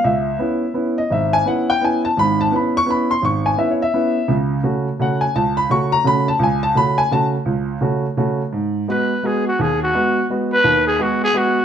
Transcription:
X:1
M:3/4
L:1/8
Q:"Swing" 1/4=170
K:C#m
V:1 name="Trumpet"
z6 | z6 | z6 | z6 |
z6 | z6 | z6 | z6 |
[K:G#m] z2 B2 G F | G F3 z B- | B G F G F2 |]
V:2 name="Grand piano"
e4 z d | e g f =g ^g a | b a b c' b ^b | c' g (3e c e- e2 |
z4 f g | a b c' ^a b =a | g a b g a z | z6 |
[K:G#m] z6 | z6 | z6 |]
V:3 name="Grand piano"
C,,2 [B,CE] z [B,CE] z | G,,,2 [B,CE] z [B,CE] z | [G,,,G,,]2 [B,CE] z [B,CE] z | G,,,2 [B,CE] z [B,CE] z |
[C,,C,]2 [C,A,CF] z [C,A,CF] z | C,,2 [C,A,CF] z [C,A,CF] z | C,,2 [C,A,CF] z [C,A,CF] z | C,,2 [C,A,CF] z [C,A,CF] z |
[K:G#m] G,,2 [G,B,F] z [G,B,F] z | D,,2 [G,B,F] z [G,B,F] z | [D,,D,]2 [G,B,F] z [G,B,F] z |]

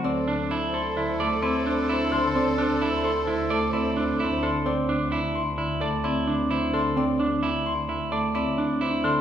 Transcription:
X:1
M:5/4
L:1/8
Q:1/4=130
K:Ador
V:1 name="Harp"
[Acda]2 a c'2 A d2 c c' | d2 a c'2 A d2 c c' | d2 a c'2 A d2 c c' | d2 a c'2 A d2 c c' |]
V:2 name="Violin section"
[Ac]8- [Ac]2- | [Ac]8- [Ac] z | z8 z2 | z8 z2 |]
V:3 name="Clarinet"
A8- A2- | A8- A z | z8 z2 | z8 z2 |]
V:4 name="Clean electric guitar"
C D E A E d E D E A | C D E A E d E D E A | C D E z E d E D E A | C D E z E d E D E A |]
V:5 name="Marimba" clef=bass
z D, z2 D, A, C z D D, | z D, z2 D, A, C z D D, | z D, z2 D, A, C z D D, | z D, z2 D, A, C z D D, |]
V:6 name="Double bass" clef=bass
D,,8- D,,2- | D,,8- D,,2- | D,,8- D,,2- | D,,8- D,,2 |]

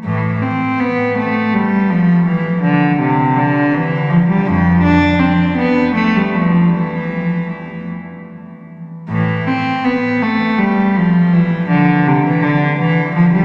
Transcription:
X:1
M:6/8
L:1/16
Q:3/8=54
K:Ephr
V:1 name="Cello" clef=bass
[A,,E,]2 C2 B,2 A,2 G,2 F,2 | E,2 D,2 C,2 D,2 E,2 F, G, | [F,,F,]2 D2 C2 B,2 A, G, F,2 | E,6 z6 |
[A,,E,]2 C2 B,2 A,2 G,2 F,2 | E,2 D,2 C, E, D,2 E,2 F, G, |]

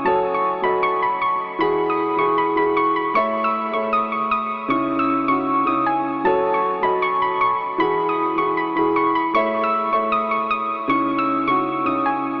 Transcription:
X:1
M:4/4
L:1/16
Q:1/4=155
K:F#dor
V:1 name="Synth pluck"
a3 c'3 b2 c'2 b2 c'2 z2 | b3 d'3 c'2 b2 b2 c'2 b2 | c'3 e'3 c'2 d'2 c'2 d'2 z2 | c'3 e'3 c'4 d'2 g2 z2 |
a3 c'3 b2 c'2 b2 c'2 z2 | b3 d'3 c'2 b2 b2 c'2 b2 | c'3 e'3 c'2 d'2 c'2 d'2 z2 | c'3 e'3 c'4 d'2 g2 z2 |]
V:2 name="Grand piano"
[F,FAc]4 z2 [F,FAd]6 z4 | [E,EFG]4 z2 [E,EFG]2 z2 [E,EFG]4 z2 | [A,Ace]4 z2 [A,Ace]6 z4 | [C,CDE]4 z2 [C,CDF]2 z2 [C,CDE]4 z2 |
[F,FAc]4 z2 [F,FAd]6 z4 | [E,EFG]4 z2 [E,EFG]2 z2 [E,EFG]4 z2 | [A,Ace]4 z2 [A,Ace]6 z4 | [C,CDE]4 z2 [C,CDF]2 z2 [C,CDE]4 z2 |]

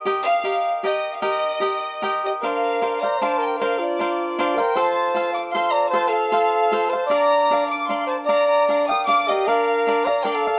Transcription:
X:1
M:3/4
L:1/16
Q:"Swing" 1/4=153
K:Eb
V:1 name="Violin section"
z2 f6 e3 f | e8- e2 e2 | [K:Bb] f6 b2 a2 g2 | f2 d8 g2 |
a6 d'2 c'2 b2 | a2 f8 a2 | b6 d'2 c'2 a2 | b6 e'2 d'2 e2 |
f6 b2 g f3 |]
V:2 name="Cavaquinho"
[GBeg]4 [GBeg]4 [GBeg]4 | [GBeg]4 [GBeg]4 [GBeg]4 | [K:Bb] [DBcf]4 [DBcf]2 [Bcf]2 [DBcf]4 | [DBcf]4 [DBcf]4 [DBcf]2 [Bcf]2 |
[FAcf]4 [FAcf]4 [FAcf]4 | [FAcf]4 [FAcf]4 [FAcf]2 [Acf]2 | [DBdf]4 [DBdf]4 [DBdf]4 | [DBdf]4 [DBdf]2 [Bdf]2 [DBdf]2 [Bdf]2 |
[DBdf]4 [DBdf]2 [Bdf]2 [DBdf]2 [Bdf]2 |]
V:3 name="Trumpet"
z12 | z8 z2 G2 | [K:Bb] B6 d2 c2 B2 | B2 F8 B2 |
c6 f2 f2 d2 | c2 A8 c2 | d6 f2 f2 c2 | d6 g2 f2 G2 |
B6 d2 B A3 |]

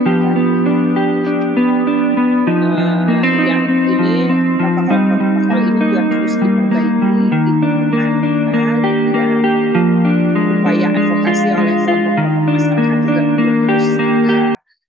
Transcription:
X:1
M:4/4
L:1/16
Q:1/4=99
K:Eb
V:1 name="Clean electric guitar"
[F,=B,DG]2 B,2 D2 G2 D2 B,2 D2 B,2 | [F,E]2 F,2 B, C E2 C2 F,2 C2 F,2 | [G,E]2 G,2 B,2 E2 B,2 G,2 B,2 G,2 | E,2 D2 B,2 D2 B,2 G2 B,2 G2 |
F,2 D2 A,2 D2 A,2 F2 A,2 F2 | E,2 D2 B,2 D2 B,2 G2 B,2 G2 |]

